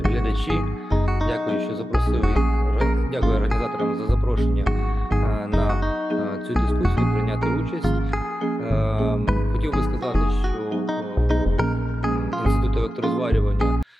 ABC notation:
X:1
M:4/4
L:1/16
Q:"Swing 16ths" 1/4=104
K:G#dor
V:1 name="Clean electric guitar"
F2 z G z2 D F D3 z2 G z F | G2 z A z2 E z G3 z4 z | F2 z G z2 D F D3 z2 G z F | G2 z A z2 E z G3 z4 z |
B z2 G z F G z F z2 D z2 D z | A z2 G z E G z3 E z3 G z |]
V:2 name="Marimba"
[F,B,DG] z2 [F,B,DG]3 [F,B,DG]2 z2 [F,B,DG] z3 [F,B,DG]2 | [E,A,CG] z2 [E,A,CG]3 [E,A,CG]2 z2 [E,A,CG] z3 [E,A,CG]2 | [F,B,DG] z2 [F,B,DG]3 [F,B,DG]2 z2 [F,B,DG] z3 [F,B,DG]2 | [E,A,CG] z2 [E,A,CG]3 [E,A,CG]2 z2 [E,A,CG] z3 [E,A,CG]2 |
[F,B,DG] z2 [F,B,DG]3 [F,B,DG]2 z2 [F,B,DG] z3 [F,B,DG]2 | [E,A,CG] z2 [E,A,CG]3 [E,A,CG]2 z2 [E,A,CG] z3 [E,A,CG] z |]
V:3 name="Analog synth bass" clef=bass
G,,,3 G,,,2 z F,,,3 z4 B,,,2 E,,, | A,,,4- A,,, z G,,,3 z3 G,,,2 A,,,2 | G,,,3 G,,,2 z F,,,3 z4 B,,,2 E,,, | A,,,4- A,,, z G,,,3 z3 G,,,2 A,,,2 |
G,,,3 G,,,2 z F,,,3 z4 B,,,2 E,,, | A,,,4- A,,, z G,,,3 z3 G,,,2 A,,,2 |]